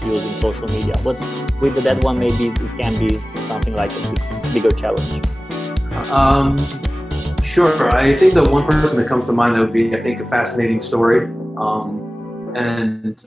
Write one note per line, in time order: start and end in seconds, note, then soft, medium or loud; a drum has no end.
0.00 0.10 A1 medium
0.00 0.38 E3 medium
0.00 0.38 A3 medium
0.00 0.39 D4 medium
0.00 0.39 F#4 medium
0.00 8.94 A4 medium
0.00 0.38 C#5 medium
0.00 0.38 F#5 medium
0.00 0.13 A5 medium
0.00 8.94 C#6 medium
0.00 0.39 E6 medium
0.00 muted clean electric guitar stroke soft
0.00 cross-stick medium
0.14 0.40 C#5 medium
0.14 open hi-hat loud
0.29 muted clean electric guitar stroke soft
0.40 1.18 D3 medium
0.40 1.18 A3 medium
0.40 1.19 B3 medium
0.40 0.55 C#4 loud
0.40 1.19 C#4 medium
0.40 0.56 F#4 loud
0.40 1.19 F#4 medium
0.40 0.56 A4 loud
0.40 0.56 B4 loud
0.40 2.54 F#5 medium
0.40 4.39 B5 medium
0.40 kick loud
0.40 closed hi-hat medium
0.68 0.77 G1 loud
0.68 muted clean electric guitar stroke soft
0.68 open hi-hat loud
0.81 0.90 G1 medium
0.81 closed hi-hat medium
0.94 1.03 G1 loud
0.94 muted clean electric guitar stroke medium
0.94 kick loud
0.94 snare loud
0.94 closed hi-hat medium
1.09 muted clean electric guitar stroke soft
1.20 2.52 D3 medium
1.20 2.52 A3 medium
1.20 2.52 B3 medium
1.20 2.53 C#4 medium
1.20 1.42 C#4 medium
1.20 1.42 F#4 medium
1.20 2.53 F#4 loud
1.20 1.42 A4 medium
1.20 1.42 B4 medium
1.20 cross-stick medium
1.20 open hi-hat loud
1.37 closed hi-hat medium
1.48 1.60 D2 soft
1.48 kick loud
1.48 closed hi-hat medium
1.62 1.70 D2 medium
1.62 1.82 C#4 loud
1.62 1.82 F#4 loud
1.62 1.83 A4 loud
1.62 1.83 B4 loud
1.75 open hi-hat loud
1.89 1.97 G2 medium
1.89 closed hi-hat medium
2.02 muted clean electric guitar stroke medium
2.02 kick medium
2.02 snare loud
2.02 closed hi-hat medium
2.16 2.24 G2 medium
2.16 muted clean electric guitar stroke soft
2.29 2.37 G1 medium
2.29 open hi-hat loud
2.43 muted clean electric guitar stroke soft
2.43 cross-stick medium
2.43 closed hi-hat medium
2.55 3.33 E3 medium
2.55 3.33 A3 medium
2.55 3.33 B3 medium
2.55 2.70 C#4 loud
2.55 3.33 C#4 medium
2.55 2.70 G4 loud
2.55 3.33 G4 medium
2.55 2.70 B4 loud
2.55 4.41 G5 medium
2.55 kick loud
2.55 closed hi-hat medium
2.82 2.91 A1 loud
2.82 muted clean electric guitar stroke soft
2.82 open hi-hat loud
2.96 3.04 A1 medium
2.96 closed hi-hat medium
3.09 3.18 A1 loud
3.09 muted clean electric guitar stroke medium
3.09 kick medium
3.09 snare loud
3.09 closed hi-hat medium
3.23 muted clean electric guitar stroke soft
3.35 4.41 E3 medium
3.35 4.41 A3 medium
3.35 4.41 B3 medium
3.35 3.56 C#4 medium
3.35 4.42 C#4 medium
3.35 3.56 G4 medium
3.35 4.42 G4 loud
3.35 3.57 C#5 medium
3.35 open hi-hat loud
3.50 closed hi-hat medium
3.62 kick loud
3.62 closed hi-hat medium
3.76 3.85 E2 medium
3.76 3.97 C#4 loud
3.76 3.97 G4 loud
3.76 3.89 C#5 loud
3.90 4.15 C#5 medium
3.90 open hi-hat loud
4.04 4.11 A2 medium
4.04 closed hi-hat medium
4.16 4.41 E5 medium
4.16 muted clean electric guitar stroke medium
4.16 kick loud
4.16 snare loud
4.16 closed hi-hat medium
4.30 4.38 A2 medium
4.30 muted clean electric guitar stroke soft
4.30 cross-stick medium
4.43 4.52 D2 medium
4.43 4.87 D4 medium
4.43 4.87 F#4 medium
4.43 4.87 C#5 loud
4.43 8.95 F#5 medium
4.43 4.68 F#5 medium
4.43 open hi-hat loud
4.57 closed hi-hat medium
4.68 5.46 E3 medium
4.68 5.47 A3 medium
4.68 5.47 D4 medium
4.68 5.48 F#4 medium
4.68 5.47 C#5 medium
4.68 kick loud
4.68 closed hi-hat medium
4.97 5.05 D2 loud
4.97 muted clean electric guitar stroke soft
4.97 open hi-hat medium
5.11 5.18 D2 medium
5.11 closed hi-hat medium
5.23 5.32 D2 loud
5.23 muted clean electric guitar stroke medium
5.23 kick medium
5.23 snare loud
5.23 closed hi-hat medium
5.38 muted clean electric guitar stroke soft
5.49 6.81 E3 medium
5.49 6.81 A3 medium
5.49 6.81 D4 medium
5.49 5.71 D4 medium
5.49 6.82 F#4 loud
5.49 5.71 F#4 medium
5.49 5.71 D5 medium
5.49 cross-stick medium
5.49 open hi-hat medium
5.64 closed hi-hat medium
5.77 5.88 A1 soft
5.77 kick loud
5.77 closed hi-hat medium
5.91 5.99 A1 medium
5.91 6.11 D4 loud
5.91 6.11 F#4 loud
5.91 6.11 C#5 loud
6.04 open hi-hat medium
6.17 6.25 D1 medium
6.17 closed hi-hat medium
6.30 muted clean electric guitar stroke medium
6.30 kick medium
6.30 snare loud
6.30 closed hi-hat medium
6.45 6.52 D1 medium
6.45 muted clean electric guitar stroke soft
6.58 6.66 D2 medium
6.58 open hi-hat medium
6.70 muted clean electric guitar stroke soft
6.70 cross-stick medium
6.70 closed hi-hat medium
6.83 7.61 E3 medium
6.83 7.61 A3 medium
6.83 6.98 D4 loud
6.83 7.62 D4 medium
6.83 6.98 F#4 loud
6.83 7.62 F#4 medium
6.83 7.62 C#5 medium
6.83 6.98 C#5 loud
6.83 kick loud
6.83 closed hi-hat medium
7.11 7.19 D2 loud
7.11 muted clean electric guitar stroke soft
7.11 open hi-hat loud
7.25 7.33 D2 medium
7.25 closed hi-hat medium
7.38 7.46 D2 loud
7.38 muted clean electric guitar stroke medium
7.38 kick loud
7.38 snare loud
7.38 closed hi-hat medium
7.52 muted clean electric guitar stroke soft
7.63 8.55 E3 loud
7.63 8.56 A3 medium
7.63 8.56 D4 medium
7.63 7.85 D4 medium
7.63 8.57 F#4 loud
7.63 7.85 F#4 medium
7.63 7.85 A4 loud
7.63 8.56 C#5 medium
7.63 open hi-hat loud
7.78 closed hi-hat medium
7.91 kick loud
7.91 closed hi-hat medium
8.05 8.13 A1 medium
8.05 8.25 D4 loud
8.05 8.25 F#4 loud
8.05 8.18 E5 loud
8.17 8.43 F#5 medium
8.17 open hi-hat loud
8.31 8.40 A1 medium
8.31 closed hi-hat medium
8.45 8.70 E5 medium
8.45 muted clean electric guitar stroke medium
8.45 kick loud
8.45 snare loud
8.45 closed hi-hat medium
8.58 8.95 E3 medium
8.58 8.95 A3 medium
8.58 8.96 D4 medium
8.58 8.96 F#4 loud
8.58 8.95 C#5 medium
8.58 muted clean electric guitar stroke soft
8.58 cross-stick medium
8.71 8.80 D1 loud
8.71 8.97 D5 medium
8.71 clap medium
8.71 open hi-hat loud
8.85 muted clean electric guitar stroke soft
8.85 closed hi-hat medium
8.98 11.09 G2 medium
8.98 11.10 D3 medium
8.98 11.10 G3 medium
8.98 11.10 A3 medium
8.98 11.10 B3 medium
8.98 11.10 C#4 medium
8.98 11.10 A4 medium
8.98 12.78 C#5 medium
8.98 11.10 F#5 medium
8.98 11.10 B5 medium
9.25 muted clean electric guitar stroke loud
9.39 muted clean electric guitar stroke soft
10.06 muted clean electric guitar stroke soft
10.32 10.53 F#4 medium
10.32 10.53 G4 medium
10.32 10.53 A4 medium
10.32 10.53 B4 medium
10.32 10.53 E5 loud
10.73 10.86 F#4 medium
10.73 10.86 G4 medium
10.73 10.86 A4 medium
10.73 10.86 B4 medium
10.73 10.86 C#5 medium
10.99 11.13 F#4 medium
10.99 11.13 G4 medium
10.99 11.13 A4 medium
10.99 11.13 B4 medium
10.99 11.13 E5 medium
11.12 12.78 E3 medium
11.12 12.78 A3 medium
11.12 12.78 B3 medium
11.12 12.78 C#4 medium
11.12 12.78 G4 medium
11.12 12.78 B4 medium
11.39 muted clean electric guitar stroke loud
11.54 muted clean electric guitar stroke soft
12.20 muted clean electric guitar stroke soft
12.47 12.67 G4 loud
12.47 12.67 A4 medium
12.47 12.67 B4 medium
12.47 12.67 C#5 loud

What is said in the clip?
using social media. But with the dead one, maybe it can be something like a big, bigger challenge. Um, sure. I think the one person that comes to mind that would be, I think, a fascinating story um, and